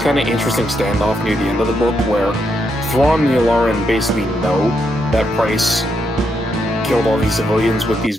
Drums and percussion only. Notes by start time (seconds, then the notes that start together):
0.24 closed hi-hat, high conga, low conga
0.59 closed hi-hat, low conga
0.77 low conga
0.94 kick, closed hi-hat, high conga, low conga
1.29 closed hi-hat, low conga
1.64 closed hi-hat, high conga
1.83 low conga
1.99 kick, snare, closed hi-hat
2.34 closed hi-hat, high conga, low conga
2.69 closed hi-hat, low conga
2.87 low conga
3.03 kick, closed hi-hat, high conga, low conga
3.22 low conga
3.38 closed hi-hat, low conga
3.73 closed hi-hat, high conga
3.91 low conga
4.09 snare, closed hi-hat
4.43 closed hi-hat, high conga, low conga
4.78 closed hi-hat
4.96 low conga
5.13 kick, closed hi-hat, high conga, low conga
5.32 low conga
5.48 closed hi-hat, low conga
5.83 closed hi-hat, high conga
6.01 low conga
6.18 kick, snare, closed hi-hat
6.53 closed hi-hat, high conga, low conga
6.88 closed hi-hat
7.05 low conga
7.23 kick, closed hi-hat, high conga, low conga
7.41 low conga
7.58 closed hi-hat, low conga
7.93 closed hi-hat, high conga